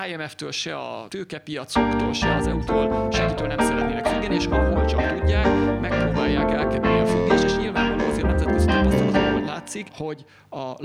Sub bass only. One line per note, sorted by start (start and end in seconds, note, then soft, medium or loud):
1.76 2.09 G1 medium
2.21 2.38 A1 medium
2.43 2.60 A#1 medium
2.66 2.84 F1 loud
2.90 3.07 G1 medium
3.13 3.30 A1 medium
3.36 3.53 D1 medium
3.59 3.93 D#1 loud
4.05 4.31 F1 medium
4.40 4.49 G1 medium
4.52 4.69 C2 loud
4.75 5.00 D2 medium
5.22 5.30 D#2 medium
5.34 5.42 C2 medium
5.45 5.92 G1 loud
5.91 6.16 A1 medium
6.26 6.34 A#1 medium
6.37 6.54 F1 loud
6.61 6.78 G1 medium
6.85 7.01 A1 medium
7.07 7.24 D1 medium
7.30 7.63 D#1 loud
7.76 8.01 F1 medium
8.11 8.19 G1 medium
8.22 8.31 C2 loud
8.34 8.42 D2 medium
8.57 8.65 D#2 medium
8.69 8.74 C2 soft
8.81 8.89 C2 medium
8.92 9.08 C3 medium
9.16 9.37 G1 medium